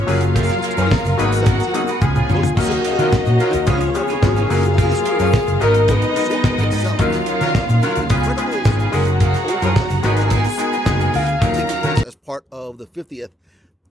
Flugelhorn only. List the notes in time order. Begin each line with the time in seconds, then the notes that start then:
2.31 F4
2.59 F#4
3.70 F4
3.98 G#4
4.81 G#4
5.63 A#4
5.90 B4
11.16 F5